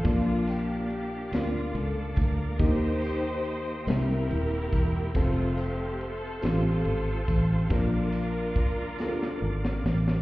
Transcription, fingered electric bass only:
X:1
M:6/8
L:1/8
Q:3/8=47
K:Bb
V:1 name="Fingered electric bass" clef=bass
B,,,3 D,, _D,, =D,, | E,,3 C,, E,,, =E,,, | F,,,3 A,,, _A,,, =A,,, | B,,,3 D,, _A,,, =A,,, |]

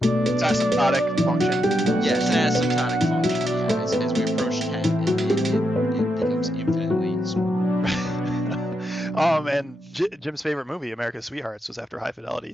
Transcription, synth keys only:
X:1
M:4/4
L:1/8
Q:1/4=131
K:Bphr
V:1 name="Synth keys"
[B,,B,Fd]8 | [B,,B,Fd]8 | [A,Ace]8 | z8 |
z8 | z8 |]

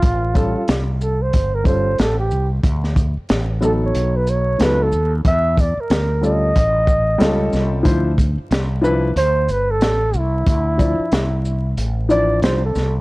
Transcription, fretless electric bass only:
X:1
M:4/4
L:1/16
Q:"Swing 16ths" 1/4=92
K:Ddor
V:1 name="Fretless electric bass" clef=bass
A,,,3 z ^B,,,4 G,,,4 A,,,2 B,,,2 | D,,3 z A,,,4 B,,,4 ^C,,2 ^D,,2 | E,,3 z D,,4 A,,,4 ^C,,2 ^B,,,2 | D,,3 z C,,4 D,,2 G,,,2 A,,,2 C,,2 |
D,,3 z C,,4 A,,,4 C,,2 C,,2 |]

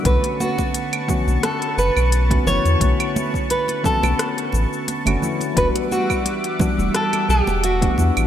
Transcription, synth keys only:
X:1
M:4/4
L:1/16
Q:"Swing 16ths" 1/4=87
K:Edor
V:1 name="Synth keys"
[D,A,B,CF]6 [D,A,B,CF]4 z3 [D,A,B,CF] [D,A,B,CE]2 | [D,A,B,CF]6 [D,A,B,CF]4 z3 [D,A,B,CF] [D,A,B,CE]2 | [E,G,B,DF]6 [E,G,B,DF]4 z3 [E,G,B,DF] [E,G,B,DE]2 |]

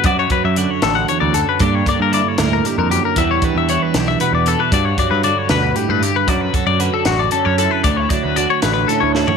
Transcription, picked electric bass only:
X:1
M:6/8
L:1/16
Q:3/8=77
K:D
V:1 name="Picked electric bass" clef=bass
F,,2 z F,,2 z A,,,2 z D,,2 z | G,,2 z G,,2 z D,,2 z =F,,2 z | E,,2 z E,,2 z B,,,2 z E,,2 z | G,,2 z G,,2 z D,,2 z G,,2 z |
F,,2 z F,,2 z A,,,2 z F,,2 z | D,,2 z D,,2 z A,,,2 z D,,2 z |]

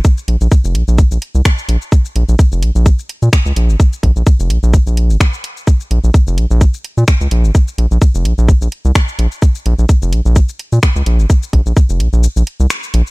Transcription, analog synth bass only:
X:1
M:4/4
L:1/16
Q:"Swing 16ths" 1/4=128
K:Bbm
V:1 name="Analog synth bass" clef=bass
z2 B,,, B,,, z F,,, B,,, B,,, z B,,, z C,, z2 B,,, z | z2 B,,, B,,, z F,,, B,,, B,,, z3 B,, z D,, B,,, A,,, | z2 B,,, B,,, z F,,, B,,, B,,, z B,,,2 A,,, z4 | z2 B,,, B,,, z F,,, B,,, B,,, z3 B,, z D,, B,,, A,,, |
z2 B,,, B,,, z F,,, B,,, B,,, z B,,, z C,, z2 B,,, z | z2 B,,, B,,, z F,,, B,,, B,,, z3 B,, z D,, B,,, A,,, | z2 B,,, B,,, z F,,, B,,, B,,, z B,,, z C,, z2 B,,, z |]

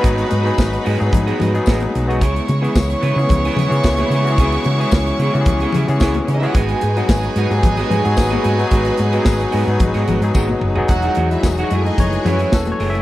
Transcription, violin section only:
X:1
M:4/4
L:1/16
Q:1/4=110
K:G#phr
V:1 name="Violin section"
[Bb]12- [Bb]2 z2 | [cc']16- | [cc']12- [cc']3/2 z/2 [Cc]/2 [Dd]/2 [Ee]/2 [Ff]/2 | [Gg]16- |
[Gg]12- [Gg]2 z2 | [Ff]2 z [Ee] z [Ff] z [Dd]3 [Cc]2 z4 |]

